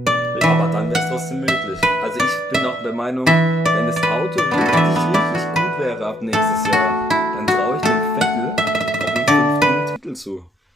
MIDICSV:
0, 0, Header, 1, 2, 480
1, 0, Start_track
1, 0, Tempo, 709220
1, 300, Time_signature, 4, 2, 24, 8
1, 2701, Tempo, 749064
1, 3181, Tempo, 798935
1, 4141, Tempo, 749064
1, 5101, Tempo, 711744
1, 6534, End_track
2, 0, Start_track
2, 0, Title_t, "Guzheng"
2, 0, Program_c, 0, 107
2, 0, Note_on_c, 0, 47, 48
2, 0, Note_on_c, 0, 71, 59
2, 44, Note_on_c, 0, 74, 74
2, 278, Note_on_c, 0, 76, 81
2, 294, Note_on_c, 0, 52, 54
2, 296, Note_off_c, 0, 47, 0
2, 642, Note_on_c, 0, 78, 83
2, 718, Note_off_c, 0, 71, 0
2, 999, Note_off_c, 0, 76, 0
2, 1002, Note_on_c, 0, 76, 89
2, 1236, Note_on_c, 0, 71, 80
2, 1296, Note_off_c, 0, 74, 0
2, 1486, Note_on_c, 0, 74, 74
2, 1719, Note_off_c, 0, 76, 0
2, 1722, Note_on_c, 0, 76, 83
2, 1729, Note_off_c, 0, 78, 0
2, 1730, Note_off_c, 0, 52, 0
2, 2209, Note_on_c, 0, 52, 56
2, 2211, Note_off_c, 0, 76, 0
2, 2214, Note_on_c, 0, 76, 86
2, 2471, Note_off_c, 0, 74, 0
2, 2473, Note_on_c, 0, 74, 70
2, 2622, Note_off_c, 0, 71, 0
2, 2679, Note_off_c, 0, 74, 0
2, 2682, Note_on_c, 0, 74, 44
2, 2725, Note_on_c, 0, 71, 58
2, 2948, Note_off_c, 0, 74, 0
2, 2950, Note_on_c, 0, 74, 67
2, 3036, Note_on_c, 0, 59, 31
2, 3049, Note_on_c, 0, 62, 32
2, 3076, Note_on_c, 0, 64, 30
2, 3097, Note_on_c, 0, 66, 35
2, 3127, Note_on_c, 0, 69, 38
2, 3143, Note_off_c, 0, 71, 0
2, 3146, Note_on_c, 0, 71, 39
2, 3169, Note_off_c, 0, 52, 0
2, 3169, Note_off_c, 0, 74, 0
2, 3172, Note_on_c, 0, 74, 41
2, 3177, Note_on_c, 0, 52, 47
2, 3198, Note_off_c, 0, 76, 0
2, 3200, Note_on_c, 0, 76, 56
2, 3310, Note_off_c, 0, 59, 0
2, 3312, Note_on_c, 0, 59, 37
2, 3418, Note_off_c, 0, 64, 0
2, 3420, Note_off_c, 0, 74, 0
2, 3420, Note_on_c, 0, 64, 35
2, 3423, Note_on_c, 0, 74, 64
2, 3543, Note_off_c, 0, 66, 0
2, 3546, Note_on_c, 0, 66, 34
2, 3671, Note_off_c, 0, 71, 0
2, 3673, Note_on_c, 0, 71, 65
2, 4134, Note_off_c, 0, 69, 0
2, 4136, Note_on_c, 0, 69, 71
2, 4143, Note_on_c, 0, 57, 49
2, 4241, Note_off_c, 0, 76, 0
2, 4268, Note_off_c, 0, 59, 0
2, 4339, Note_off_c, 0, 69, 0
2, 4341, Note_on_c, 0, 69, 49
2, 4383, Note_off_c, 0, 64, 0
2, 4383, Note_off_c, 0, 66, 0
2, 4390, Note_on_c, 0, 66, 71
2, 4560, Note_off_c, 0, 74, 0
2, 4620, Note_off_c, 0, 52, 0
2, 4632, Note_on_c, 0, 64, 63
2, 4782, Note_off_c, 0, 62, 0
2, 4870, Note_off_c, 0, 66, 0
2, 4872, Note_on_c, 0, 66, 71
2, 4954, Note_off_c, 0, 71, 0
2, 5089, Note_off_c, 0, 57, 0
2, 5097, Note_on_c, 0, 57, 47
2, 5110, Note_off_c, 0, 69, 0
2, 5113, Note_on_c, 0, 69, 73
2, 5354, Note_on_c, 0, 78, 79
2, 5601, Note_on_c, 0, 76, 76
2, 5660, Note_off_c, 0, 76, 0
2, 5663, Note_on_c, 0, 76, 52
2, 5713, Note_off_c, 0, 76, 0
2, 5716, Note_on_c, 0, 76, 57
2, 5751, Note_off_c, 0, 76, 0
2, 5754, Note_on_c, 0, 76, 42
2, 5799, Note_off_c, 0, 76, 0
2, 5802, Note_on_c, 0, 76, 47
2, 5843, Note_off_c, 0, 76, 0
2, 5846, Note_on_c, 0, 76, 45
2, 5888, Note_off_c, 0, 76, 0
2, 5890, Note_on_c, 0, 76, 51
2, 5932, Note_off_c, 0, 76, 0
2, 5934, Note_on_c, 0, 76, 51
2, 5989, Note_off_c, 0, 76, 0
2, 5992, Note_on_c, 0, 76, 63
2, 6072, Note_on_c, 0, 74, 84
2, 6077, Note_on_c, 0, 50, 53
2, 6302, Note_on_c, 0, 71, 77
2, 6369, Note_off_c, 0, 64, 0
2, 6436, Note_off_c, 0, 78, 0
2, 6501, Note_off_c, 0, 66, 0
2, 6534, Note_off_c, 0, 50, 0
2, 6534, Note_off_c, 0, 57, 0
2, 6534, Note_off_c, 0, 69, 0
2, 6534, Note_off_c, 0, 71, 0
2, 6534, Note_off_c, 0, 74, 0
2, 6534, Note_off_c, 0, 76, 0
2, 6534, End_track
0, 0, End_of_file